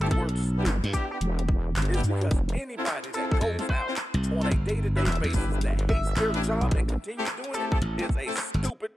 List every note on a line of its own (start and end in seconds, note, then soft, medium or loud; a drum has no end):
0.00 0.07 A3 medium
0.00 0.07 C4 medium
0.00 0.07 E4 medium
0.00 0.07 G4 loud
0.00 0.07 A4 medium
0.00 closed hi-hat soft
0.00 sub drop medium
0.11 0.65 B1 loud
0.11 0.22 A4 medium
0.11 kick loud
0.11 closed hi-hat medium
0.29 closed hi-hat medium
0.56 0.62 B3 medium
0.56 0.62 D4 medium
0.56 0.62 E4 medium
0.56 0.62 G4 medium
0.66 0.81 G1 loud
0.66 clap loud
0.66 closed hi-hat medium
0.84 0.92 G2 medium
0.84 snare soft
0.84 closed hi-hat medium
0.93 1.09 B3 medium
0.93 1.09 D4 medium
0.93 1.09 E4 medium
0.93 1.05 G4 medium
0.93 1.09 G4 loud
0.93 kick medium
0.93 shaker medium
1.11 1.17 B3 medium
1.11 1.17 D4 medium
1.11 1.17 E4 medium
1.11 1.17 G4 medium
1.21 1.74 E1 medium
1.21 closed hi-hat medium
1.39 closed hi-hat medium
1.49 kick loud
1.76 2.02 G1 loud
1.76 clap loud
1.76 closed hi-hat medium
1.82 closed hi-hat medium
1.85 closed hi-hat medium
1.94 2.00 B3 loud
1.94 2.00 D4 medium
1.94 2.00 E4 medium
1.94 2.00 G4 loud
1.94 closed hi-hat medium
1.94 closed hi-hat soft
2.00 2.30 G2 loud
2.00 closed hi-hat soft
2.00 shaker medium
2.21 closed hi-hat soft
2.31 2.57 F1 medium
2.31 kick loud
2.31 closed hi-hat medium
2.49 closed hi-hat medium
2.77 2.83 C4 medium
2.77 2.83 E4 medium
2.77 2.83 F4 medium
2.77 2.83 A4 loud
2.86 clap loud
2.86 closed hi-hat medium
3.04 closed hi-hat medium
3.14 3.29 C4 medium
3.14 3.29 E4 medium
3.14 3.29 F4 medium
3.14 3.25 A4 medium
3.14 3.29 A4 medium
3.14 shaker medium
3.31 3.38 C4 loud
3.31 3.38 E4 medium
3.31 3.38 F4 medium
3.31 3.38 A4 loud
3.31 3.38 A4 medium
3.31 kick loud
3.41 3.56 F2 loud
3.41 closed hi-hat medium
3.59 3.65 C4 medium
3.59 3.65 E4 medium
3.59 3.65 F4 medium
3.59 3.65 A4 medium
3.59 snare medium
3.59 closed hi-hat medium
3.69 3.87 C5 loud
3.69 kick medium
3.87 3.93 C4 loud
3.87 3.93 E4 medium
3.87 3.93 F4 medium
3.87 3.93 C5 loud
3.96 clap loud
3.96 closed hi-hat medium
4.14 4.50 C2 medium
4.14 closed hi-hat medium
4.24 shaker medium
4.41 4.48 C4 medium
4.41 4.48 E4 medium
4.41 4.48 F4 medium
4.41 4.48 A4 loud
4.41 closed hi-hat soft
4.51 5.05 G1 medium
4.51 kick loud
4.51 closed hi-hat medium
4.69 closed hi-hat medium
4.96 5.03 D4 medium
4.96 5.03 E4 medium
4.96 5.03 G4 medium
4.96 5.03 B4 medium
4.96 5.03 E5 medium
5.06 5.21 E1 loud
5.06 5.18 E5 medium
5.06 clap loud
5.06 closed hi-hat medium
5.12 closed hi-hat medium
5.15 closed hi-hat medium
5.24 5.32 E2 medium
5.24 snare soft
5.24 closed hi-hat medium
5.24 closed hi-hat soft
5.30 6.15 G1 loud
5.30 5.49 D4 medium
5.30 5.49 E4 medium
5.30 5.49 G4 medium
5.30 5.49 B4 loud
5.30 kick medium
5.30 closed hi-hat soft
5.30 shaker medium
5.52 5.58 D4 medium
5.52 5.58 E4 medium
5.52 5.58 G4 medium
5.52 5.58 B4 medium
5.61 closed hi-hat medium
5.79 closed hi-hat medium
5.89 6.34 E5 loud
5.89 kick loud
6.16 6.59 A1 medium
6.16 clap loud
6.16 closed hi-hat medium
6.34 6.40 D4 loud
6.34 6.40 E4 medium
6.34 6.40 G4 medium
6.34 6.40 B4 loud
6.34 closed hi-hat medium
6.44 shaker medium
6.61 6.70 B1 loud
6.61 closed hi-hat soft
6.71 6.98 A1 medium
6.71 kick loud
6.71 closed hi-hat medium
6.89 closed hi-hat soft
7.17 7.23 A3 loud
7.17 7.23 C4 medium
7.17 7.23 E4 medium
7.17 7.23 G4 loud
7.26 clap loud
7.26 closed hi-hat medium
7.44 closed hi-hat soft
7.54 7.69 A3 medium
7.54 7.69 C4 medium
7.54 7.69 E4 medium
7.54 7.69 G4 medium
7.54 7.65 A4 medium
7.54 shaker medium
7.71 7.78 A3 loud
7.71 7.78 C4 medium
7.71 7.78 E4 medium
7.71 7.78 G4 loud
7.71 7.78 A4 medium
7.71 kick loud
7.82 7.96 A1 loud
7.82 closed hi-hat medium
7.99 8.05 A3 medium
7.99 8.05 C4 medium
7.99 8.05 E4 medium
7.99 8.05 G4 medium
7.99 snare medium
7.99 closed hi-hat medium
8.09 kick medium
8.27 8.33 A3 loud
8.27 8.33 C4 medium
8.27 8.33 E4 medium
8.27 8.33 A4 loud
8.37 clap loud
8.37 closed hi-hat medium
8.54 8.70 G1 loud
8.54 closed hi-hat soft
8.64 shaker medium